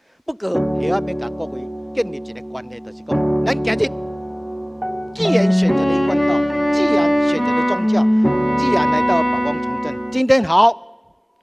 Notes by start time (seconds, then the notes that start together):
0.54 D2 D3 F#3 D4 C#5
3.11 D2 D3 F#3 D4 C#5
4.82 F#5
5.18 E3
5.25 F#3 E5
5.68 D2 D3 F#3 C#4 F#4 C#5
6.12 D4
6.55 D4
7.40 B3
7.83 A3
8.24 D2 D3 F#3 B3 D4 C#5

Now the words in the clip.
不过，许下要甲各位建立一个关系，就是讲，咱今日既然选择了一贯道，既然选择了宗教。既然来到宝光重镇，今天好，